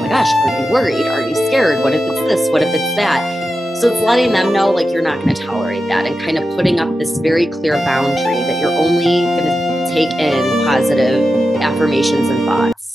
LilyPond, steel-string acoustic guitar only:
\new Staff \with { instrumentName = "Steel-string acoustic guitar" } { \time 6/8 \key f \major \tempo 4. = 48 a,8 c'8 e'8 a'8 c'8 e'8 | f8 c'8 f'8 a'8 c'8 f'8 | g,8 bes8 d'8 g'8 bes8 d'8 | f16 c'16 f'16 c'16 f'16 c'16 f16 c'16 f'16 c'16 f'16 c'16 |
g,16 bes16 d'16 bes16 d'16 bes16 g,16 bes16 d'16 bes16 d'16 bes16 | }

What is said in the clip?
my gosh, aren't you worried? Aren't you scared? What if it's this? What if it's that? So it's letting them know like you're not going to tolerate that and kind of putting up this very clear boundary that you're only going to take in positive affirmations and thoughts.